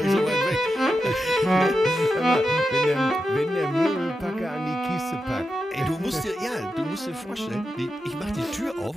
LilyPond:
\new Staff \with { instrumentName = "Viola" } { \time 6/8 \key e \minor \tempo 4. = 81 g16 a'16 b'16 c''16 b'16 a'16 c'16 a'16 b'16 c''16 b'16 a'16 | fis16 g'16 a'16 b'16 a'16 g'16 b16 a'16 b'16 c''16 b'16 a'16 | c'16 fis'16 g'16 a'16 g'16 fis'16 e'16 d'16 c'16 b16 g16 a16 | b4. c'16 e'16 fis'16 g'16 fis'16 e'16 |
g16 fis'16 a'16 fis'16 a'16 fis'16 e'16 d'16 c'16 b16 g16 a16 | gis16 d'16 f'16 d'16 f'16 d'16 gis16 e'16 d'16 e'16 f'16 e'16 | }